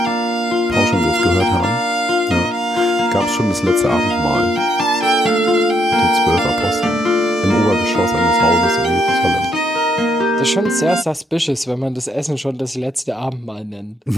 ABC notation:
X:1
M:7/8
L:1/8
Q:1/4=133
K:Bb
V:1 name="Violin"
f3 e f2 g | f3 e f3 | d3 e f2 g | a g f2 g3 |
f2 d4 e | f4 g3 | e4 z2 f |]
V:2 name="Harp"
D2 F B,2 F B, | D2 F B,2 F B, | D2 F B,2 F B, | D A A, F2 B,2 |
D A A, F2 B,2 | E B B, G2 C2 | E B B, G2 C2 |]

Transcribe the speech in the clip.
Pauschangriff gehört haben, ja, gab es schon das letzte Abendmahl mit den zwölf Aposteln im Obergeschoss eines Hauses in Jerusalem. Das ist schon sehr suspicious, wenn man das Essen schon das letzte Abendmahl nennt.